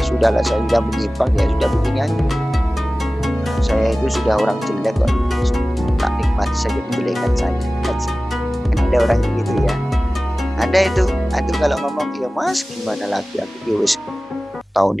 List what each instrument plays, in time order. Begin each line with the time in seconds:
Already playing: 808-style bass C#2, grand piano C#3 G#3 E4, string section C#3 E3 G#3 E4, guzheng B3 D#4 B4 D#5
0.00 guzheng C#4 C#5, flute E5, closed hi-hat
0.23 flute G#5, closed hi-hat
0.46 guzheng E4 E5, snare, clap, closed hi-hat
0.69 guzheng E4 E5, closed hi-hat
0.92 guzheng C#4 C#5, closed hi-hat
1.15 closed hi-hat
1.27 808-style bass C#2, kick
1.35 808-style bass C#2, grand piano C#3 A4, guzheng C#4 C#5, string section E4 A4, flute B5, kick, closed hi-hat
1.42 grand piano E4
1.61 guzheng B3 B4, open hi-hat
1.73 808-style bass G#2, kick
1.84 guzheng C#4 C#5, flute A5, closed hi-hat
2.07 analog polysynth C#2 A2 E3, flute G#5, closed hi-hat
2.19 808-style bass C#3, kick
2.30 guzheng E4 E5, flute F#5, snare, clap, closed hi-hat
2.53 808-style bass C#2, guzheng E4 E5, kick, closed hi-hat
2.77 guzheng D#4 D#5, closed hi-hat
3.00 guzheng C#4 C#5, closed hi-hat
3.19 808-style bass E2, grand piano C#3 A3, guzheng C#5, string section D#5, closed hi-hat
3.24 grand piano B3, guzheng C#4
3.46 guzheng B3 B4, open hi-hat
3.58 808-style bass C#2, kick
3.69 guzheng C#4 C#5, flute E5, closed hi-hat
3.92 flute A5, closed hi-hat
4.15 guzheng E4 E5, snare, clap, closed hi-hat
4.36 grand piano C#3 A3 E4, guzheng E4 E5, closed hi-hat
4.50 closed hi-hat
4.61 guzheng C#4 C#5, closed hi-hat
4.84 closed hi-hat
4.96 808-style bass C#2, kick, closed hi-hat
5.04 808-style bass C#2, grand piano B2 G#3, string section D#3 G#3 B3 F#4, guzheng C#5, flute C#6, kick, closed hi-hat
5.09 guzheng C#4, grand piano F#4
5.31 guzheng B3 B4, open hi-hat
5.42 808-style bass C#2, kick
5.54 guzheng C#4 C#5, flute B5, closed hi-hat
5.77 analog polysynth B1 G#2 D#3, flute A5, closed hi-hat
5.88 808-style bass C#2, kick
5.99 guzheng D#4 D#5, flute G#5, snare, clap, closed hi-hat
6.23 808-style bass C#2, guzheng E4 E5, kick, closed hi-hat
6.46 guzheng D#4 D#5, closed hi-hat
6.69 guzheng C#4 C#5, closed hi-hat
6.89 grand piano B2 G#3, guzheng C#5, closed hi-hat
6.93 guzheng C#4, grand piano F#4
7.15 guzheng B3 B4, open hi-hat
7.27 808-style bass C#2, kick
7.38 guzheng C#4 C#5, flute F#5, closed hi-hat
7.61 flute G#5, closed hi-hat
7.84 guzheng D#4 D#5, snare, clap, closed hi-hat
8.08 guzheng D#4 D#5, closed hi-hat
8.31 guzheng B3 B4, closed hi-hat
8.54 closed hi-hat
8.65 808-style bass C#2, kick
8.73 808-style bass C#2, grand piano E3 G#3, string section E3 B3 F#4, guzheng C#5, flute B5, kick, closed hi-hat
8.78 guzheng C#4, grand piano F#4
9.00 guzheng B3 B4, open hi-hat
9.11 808-style bass G#2, kick
9.23 guzheng C#4 C#5, flute A5, closed hi-hat
9.46 analog polysynth B1 G#2 F#3, flute G#5, closed hi-hat
9.58 808-style bass C#3, kick
9.69 guzheng E4 E5, flute F#5, snare, clap, closed hi-hat
9.92 808-style bass C#2, guzheng E4 E5, kick, closed hi-hat
10.15 guzheng D#4 D#5, closed hi-hat
10.38 guzheng C#4 C#5, closed hi-hat
10.58 808-style bass E2, grand piano E3 G#3, string section C#4, guzheng C#5, closed hi-hat
10.62 guzheng C#4, grand piano F#4
10.84 guzheng B3 B4, open hi-hat
10.96 808-style bass C#2, kick
11.08 guzheng C#4 C#5, flute E5, closed hi-hat
11.30 flute G#5, closed hi-hat
11.53 guzheng E4 E5, snare, clap, closed hi-hat
11.77 guzheng E4 E5, closed hi-hat
11.88 closed hi-hat
12.00 guzheng C#4 C#5
12.46 guzheng C#4 C#5, downlifter
12.69 guzheng B3 B4
12.92 guzheng C#4 C#5
13.38 guzheng E4 E5
13.61 guzheng E4 E5
13.85 guzheng D#4 D#5
14.07 guzheng C#4 C#5
14.30 guzheng C#4 C#5
14.54 guzheng B3 B4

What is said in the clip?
sudahlah saya sudah menyimpang ya sudah begini aja. Nah, saya itu sudah orang jelek kok ya sudah tak nikmati saja kejelekan saya. Kan ada orang begitu ya. Ada itu. Antum kalau ngomong ya Mas gimana lagi aku ki wis tahun